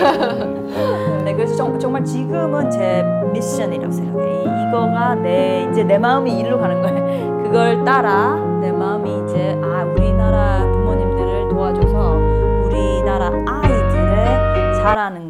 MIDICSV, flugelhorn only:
0, 0, Header, 1, 2, 480
1, 0, Start_track
1, 0, Tempo, 612870
1, 594, Time_signature, 6, 3, 24, 8
1, 11707, End_track
2, 0, Start_track
2, 0, Title_t, "Flugelhorn"
2, 0, Program_c, 0, 56
2, 0, Note_on_c, 0, 73, 71
2, 358, Note_off_c, 0, 73, 0
2, 606, Note_on_c, 0, 72, 81
2, 1048, Note_off_c, 0, 72, 0
2, 1086, Note_on_c, 0, 70, 63
2, 1530, Note_off_c, 0, 70, 0
2, 1817, Note_on_c, 0, 72, 73
2, 2055, Note_on_c, 0, 75, 89
2, 2067, Note_off_c, 0, 72, 0
2, 2535, Note_on_c, 0, 72, 67
2, 2547, Note_off_c, 0, 75, 0
2, 3011, Note_off_c, 0, 72, 0
2, 3254, Note_on_c, 0, 73, 72
2, 3499, Note_on_c, 0, 77, 80
2, 3510, Note_off_c, 0, 73, 0
2, 3976, Note_on_c, 0, 69, 75
2, 3987, Note_off_c, 0, 77, 0
2, 4702, Note_on_c, 0, 70, 64
2, 4714, Note_off_c, 0, 69, 0
2, 4934, Note_off_c, 0, 70, 0
2, 4938, Note_on_c, 0, 73, 77
2, 5657, Note_on_c, 0, 68, 66
2, 5669, Note_off_c, 0, 73, 0
2, 7085, Note_off_c, 0, 68, 0
2, 7090, Note_on_c, 0, 72, 68
2, 7820, Note_on_c, 0, 73, 82
2, 7832, Note_off_c, 0, 72, 0
2, 8298, Note_off_c, 0, 73, 0
2, 8307, Note_on_c, 0, 70, 68
2, 9031, Note_on_c, 0, 68, 69
2, 9043, Note_off_c, 0, 70, 0
2, 9266, Note_on_c, 0, 70, 83
2, 9278, Note_off_c, 0, 68, 0
2, 9978, Note_on_c, 0, 72, 78
2, 9990, Note_off_c, 0, 70, 0
2, 10480, Note_off_c, 0, 72, 0
2, 10694, Note_on_c, 0, 73, 93
2, 10927, Note_on_c, 0, 75, 93
2, 10939, Note_off_c, 0, 73, 0
2, 11163, Note_off_c, 0, 75, 0
2, 11167, Note_on_c, 0, 75, 96
2, 11707, Note_off_c, 0, 75, 0
2, 11707, End_track
0, 0, End_of_file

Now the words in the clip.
네, 그래서 정, 정말 지금은 제 미션이라고 생각해요. 이, 이거가 내 이제 내 마음이 일로 가는 거예요. 그걸 따라 내 마음이 이제 아 우리나라 부모님들을 도와줘서 우리나라 아이들의 잘하는